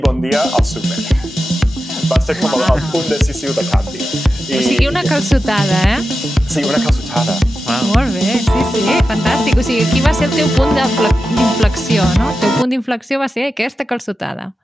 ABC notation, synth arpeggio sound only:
X:1
M:4/4
L:1/16
Q:1/4=114
K:F
V:1 name="Synth arpeggio sound"
E, F, A, C E E, F, A, C E E, F, A, C E E, | E, F, A, C E E, F, A, C E E, F, A, C C D, | D, E, G, B, C D, E, G, B, C D, E, G, B, C D, | D, E, G, B, C D, E, G, B, C B, B, E, C G, B, |
E, F, A, C E E, F, A, C E E, E, A, C E E, | E, F, A, C E E, F, A, C E E, E, A, C C D, |]